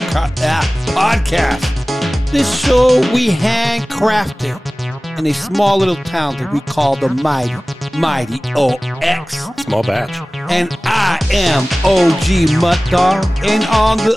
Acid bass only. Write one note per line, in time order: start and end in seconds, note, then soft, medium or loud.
0.00 0.13 E3 loud
0.12 0.16 C#3 medium
0.25 0.29 C#3 medium
0.37 0.52 B2 loud
0.50 0.54 C#4 loud
0.62 0.67 C#3 loud
0.75 0.89 B2 loud
0.87 0.95 C#3 loud
1.01 1.14 E3 medium
1.13 1.17 C#3 medium
1.26 1.39 C#3 medium
1.38 1.45 C#4 medium
1.51 1.55 C#4 loud
1.63 1.67 C#3 loud
1.76 1.83 B2 loud
1.88 1.99 C#3 medium
2.02 2.15 E3 medium
2.14 2.18 C#3 medium
2.27 2.40 C#3 medium
2.39 2.54 G#3 loud
2.52 2.56 C#4 loud
2.64 2.68 C#3 loud
2.77 2.84 B2 loud
2.89 3.04 C#3 medium
3.02 3.09 G#3 loud
3.14 3.19 C#3 medium
3.28 3.32 C#3 medium
3.39 3.54 B2 loud
3.53 3.57 C#4 loud
3.65 3.69 C#3 medium
3.78 3.85 C#3 loud
3.90 4.05 C#4 medium
4.03 4.17 E3 loud
4.15 4.19 C#3 medium
4.28 4.32 C#3 medium
4.40 4.55 B2 loud
4.53 4.57 C#4 medium
4.65 4.70 C#3 medium
4.79 4.92 B2 loud
4.91 4.98 C#3 loud
5.04 5.17 E3 medium
5.16 5.20 C#3 medium
5.29 5.43 C#3 medium
5.41 5.48 C#4 medium
5.55 5.58 C#4 loud
5.66 5.71 C#3 medium
5.80 5.86 B2 loud
5.92 6.03 C#3 medium
6.05 6.18 E3 medium
6.17 6.21 C#3 medium
6.30 6.44 C#3 medium
6.42 6.57 G#3 loud
6.55 6.59 C#4 loud
6.67 6.72 C#3 loud
6.80 6.87 B2 loud
6.92 7.07 C#3 medium
7.06 7.12 G#3 loud
7.18 7.22 C#3 medium
7.31 7.35 C#3 medium
7.43 7.58 B2 loud
7.56 7.60 C#4 loud
7.68 7.72 C#3 loud
7.81 7.88 C#3 loud
7.93 8.08 C#4 medium
8.06 8.20 E3 loud
8.18 8.23 C#3 medium
8.32 8.36 C#3 medium
8.44 8.58 B2 loud
8.57 8.61 C#4 loud
8.69 8.73 C#3 loud
8.82 8.96 B2 loud
8.94 9.01 C#3 loud
9.07 9.21 E3 medium
9.19 9.24 C#3 medium
9.33 9.46 C#3 medium
9.44 9.52 C#4 medium
9.58 9.62 C#4 loud
9.70 9.74 C#3 medium
9.83 9.90 B2 loud
9.95 10.06 C#3 medium
10.08 10.22 E3 medium
10.20 10.25 C#3 medium
10.34 10.47 C#3 medium
10.45 10.60 G#3 loud
10.59 10.63 C#4 loud
10.71 10.75 C#3 medium
10.84 10.90 B2 loud
10.96 11.11 C#3 medium
11.09 11.16 G#3 loud
11.21 11.25 C#3 medium
11.34 11.38 C#3 medium
11.46 11.61 B2 loud
11.59 11.63 C#4 loud
11.71 11.76 C#3 loud
11.85 11.91 C#3 loud
11.96 12.11 C#4 medium
12.10 12.23 E3 loud
12.22 12.26 C#3 medium
12.35 12.39 C#3 medium
12.47 12.62 B2 loud
12.60 12.64 C#4 loud
12.72 12.77 C#3 loud
12.86 12.99 B2 loud
12.97 13.05 C#3 loud
13.11 13.24 E3 medium
13.23 13.27 C#3 medium
13.36 13.49 C#3 medium
13.48 13.55 C#4 medium
13.61 13.65 C#4 loud
13.73 13.78 C#3 loud
13.86 13.93 B2 loud
13.98 14.08 C#3 medium